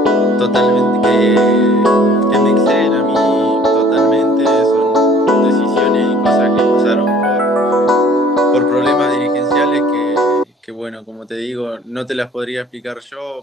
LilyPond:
\new Staff \with { instrumentName = "FM electric piano" } { \time 4/4 \key e \mixolydian \tempo 4 = 92 << { r1 | r1 | r2 r8. gis''16 fis''16 e''16 d''16 b'16~ | b'16 r2. r8. | } \\ { <gis b e' fis' b'>8 r16 <gis b e' fis' b'>8 r16 <gis b e' fis' b'>16 r16 <gis b e' fis' b'>8 r16 <gis b e' fis' cis''>8 r16 <gis b e' fis' b'>16 r16 | <cis' e' a'>8 r16 <cis' e' a'>8 r16 <cis' e' a'>16 r16 <cis' e' a'>8 r16 <cis' e' a'>8 r16 <cis' e' a'>16 r16 | <gis b e' fis' b'>8 r16 <gis b e' fis' b'>8 r16 <gis b e' fis' d''>16 r16 <gis b e' fis' b'>8 r4. | <d' fis' b'>8 r16 <d' fis' b'>8 r16 <d' fis' d''>8. r16 <d' fis' b'>8. r16 <d' fis' b'>16 r16 | } >> }